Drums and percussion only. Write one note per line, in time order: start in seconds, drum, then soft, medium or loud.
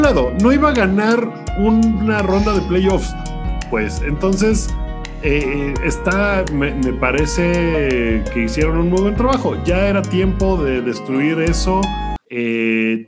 0.04 kick loud
0.04 closed hi-hat medium
0.40 closed hi-hat medium
0.75 finger snap loud
0.75 closed hi-hat medium
1.11 closed hi-hat medium
1.47 kick medium
1.47 closed hi-hat medium
1.83 closed hi-hat medium
2.19 finger snap loud
2.39 kick medium
2.55 closed hi-hat medium
2.90 kick loud
2.90 closed hi-hat medium
3.26 closed hi-hat medium
3.44 kick medium
3.61 finger snap loud
3.61 closed hi-hat medium
3.97 kick medium
3.97 closed hi-hat medium
4.33 closed hi-hat medium
4.52 kick medium
4.68 kick medium
4.68 closed hi-hat medium
5.05 finger snap loud
5.24 kick loud
5.41 closed hi-hat medium
5.76 kick loud
5.76 closed hi-hat medium
6.11 closed hi-hat medium
6.47 finger snap loud
6.47 closed hi-hat medium
6.83 closed hi-hat medium
7.18 kick medium
7.18 closed hi-hat medium
7.54 closed hi-hat medium
7.91 finger snap loud
8.10 kick loud
8.26 closed hi-hat medium
8.61 kick loud
8.61 closed hi-hat medium
8.97 closed hi-hat medium
9.16 kick medium
9.33 finger snap loud
9.33 closed hi-hat medium
9.68 kick loud
9.68 closed hi-hat medium
10.04 closed hi-hat medium
10.23 kick medium
10.40 kick medium
10.40 closed hi-hat medium
11.47 kick loud
11.47 closed hi-hat medium
11.83 closed hi-hat medium